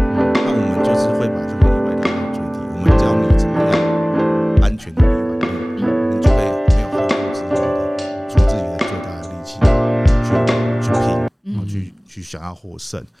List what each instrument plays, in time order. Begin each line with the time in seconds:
Already playing: felt piano C3 A3 D4 G4 B4 D5 F5
0.15 felt piano C3 A3 D4
0.19 felt piano G4 B4
0.35 finger snap, cross-stick
0.75 felt piano C3 A3 D4
0.79 felt piano G4 C5
0.87 felt piano D5
1.60 felt piano C3 A3 D4, kick
1.64 felt piano G4 B4
2.03 finger snap, cross-stick
2.85 felt piano E3 A3 D4, kick
2.90 felt piano G4 C5
3.30 kick
3.54 felt piano E3 A3 D4
3.58 felt piano G4 D5
3.73 finger snap, cross-stick
4.14 felt piano E3 A3 D4
4.18 felt piano G4 C5
4.57 kick
4.97 felt piano B3 E4, kick
5.01 felt piano A4 C#5
5.41 finger snap, cross-stick
5.82 felt piano B3 E4 A4
5.88 felt piano C#5
6.24 felt piano D4 G4, kick, closed hi-hat
6.28 felt piano C5 E5
6.68 kick, closed hi-hat, shaker
6.92 felt piano D4 G4 C5
6.98 felt piano E5
7.09 finger snap, cross-stick, closed hi-hat
7.51 felt piano D4 G4 C5
7.56 felt piano C#5, shaker
7.63 felt piano D5
7.98 closed hi-hat
8.35 felt piano D4 G4 C5, kick, closed hi-hat, shaker
8.40 felt piano D5
8.47 felt piano E5
8.79 finger snap, cross-stick, closed hi-hat
9.23 shaker
9.61 felt piano A#2 D4 G4, kick, closed hi-hat
9.65 felt piano C5 E5
10.06 kick, closed hi-hat, shaker
10.30 felt piano A#2 D4 G4
10.34 felt piano C5 E5
10.47 finger snap, cross-stick, closed hi-hat
10.88 felt piano A#2 D4 G4
10.93 felt piano C5 G5, shaker